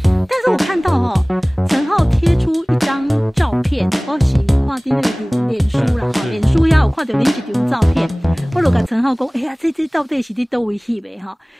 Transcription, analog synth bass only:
X:1
M:4/4
L:1/16
Q:1/4=108
K:Bmix
V:1 name="Analog synth bass" clef=bass
F,,2 z F, z2 F,,2 F, F, z F,, z2 ^A,,,2 | B,,,2 z B,, z2 A,,2 B,, B,, z F,, z2 ^B,,,2 | C,,2 z C, z2 B,,2 C, C, z B,, z2 ^B,,,2 | C,,2 z C, z2 B,,2 E,, E, z E,, z2 ^E,,2 |]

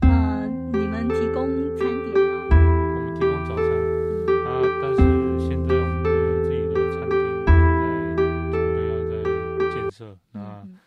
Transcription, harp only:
X:1
M:7/8
L:1/8
Q:1/4=85
K:Em
V:1 name="Harp"
C2 G A2 G G | E2 G A2 G G | C2 G A2 G G | E2 G A2 G G |]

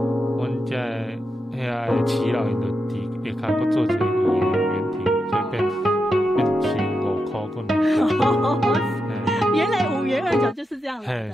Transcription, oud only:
X:1
M:4/4
L:1/16
Q:"Swing 16ths" 1/4=114
K:Bbphr
V:1 name="Oud"
z16 | z8 z2 E3 F G2- | G G B4 B2 A2 G2 A2 G2- | G2 E G4 z3 E3 G A2- |
A A B4 B A3 G4 A2 |]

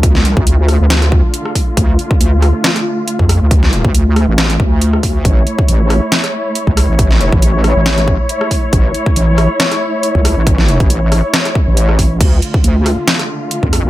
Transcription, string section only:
X:1
M:4/4
L:1/8
Q:"Swing 16ths" 1/4=138
K:Dm
V:1 name="String section"
[D,A,F]8- | [D,A,F]8- | [D,A,F]8 | [E^c]8- |
[E^c]8- | [E^c]8- | [E^c]8 | [D,A,F]8 |]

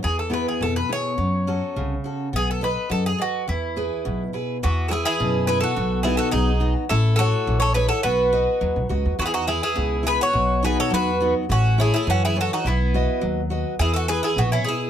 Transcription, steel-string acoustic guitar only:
X:1
M:2/4
L:1/8
Q:1/4=105
K:E
V:1 name="Steel-string acoustic guitar"
E, [B,EG] B,, [B,EG] | F, [CFA] C, [CFA] | B, [ABd] F, [ABd] | E, [EGB] B,, [EGB] |
E, [EGB] B,, [EGB] | B,, [B,DF] F, [B,DF] | A, [EAc] E, [EAc] | B, [FBd] F, [FBd] |
E, [EGB] B,, [EGB] | B,, [B,DF] F, [B,DF] | A, [EAc] E, [EAc] | B, [FBd] F, [FBd] |
E, [EGB] B,, [EGB] |]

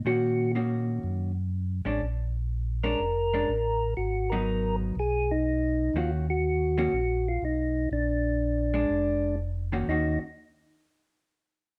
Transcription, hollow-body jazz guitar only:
X:1
M:4/4
L:1/8
Q:"Swing" 1/4=122
K:Ebm
V:1 name="Hollow-body jazz guitar"
[E,B,DG]2 [E,B,DG]3 z2 [A,D=D] | z3 [A,^C=D] z [A,CD] z2 | z [G,CE]3 z4 | [E,B,DG] z2 [E,B,DG] z4 |
z3 [A,=D]3 z [E,B,^CG] | [E,B,DG] z6 z |]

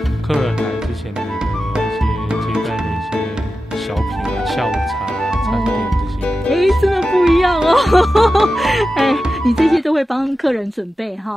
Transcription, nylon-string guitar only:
X:1
M:7/8
L:1/8
Q:1/4=107
K:Amix
V:1 name="Nylon-string guitar"
z [A,CEA] [A,CEA] z [A,CEA] z [A,CEA] | z [A,CEA] [A,CEA] z [A,CEA] z [A,CEA] | z [B,DGB] [B,DGB] z [B,DGB] z [B,DGB] | z [B,DGB] [B,DGB] z [B,DGB] z [B,DGB] |
z [A,DFA] [A,DFA] z [A,DFA] z [A,DFA] |]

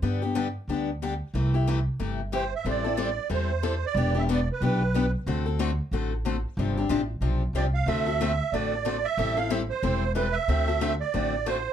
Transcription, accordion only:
X:1
M:4/4
L:1/8
Q:"Swing" 1/4=184
K:Am
V:1 name="Accordion"
z8 | z6 c e | d4 c3 d- | d e d B4 z |
z8 | z6 d f | e4 d3 e- | e f e c3 B e- |
e3 d3 c2 |]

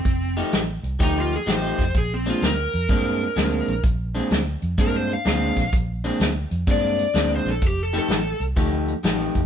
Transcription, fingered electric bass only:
X:1
M:4/4
L:1/8
Q:"Swing" 1/4=127
K:Bb
V:1 name="Fingered electric bass" clef=bass
F,,,2 A,,, C,, D,,2 A,,, F,,, | B,,,2 D,, F,, G,,2 D,, B,,, | B,,,2 D,, F,, G,,2 D,, B,,, | B,,,2 D,, F,, G,,2 D,, B,,, |
F,,,2 A,,, C,, D,,2 A,,, F,,, |]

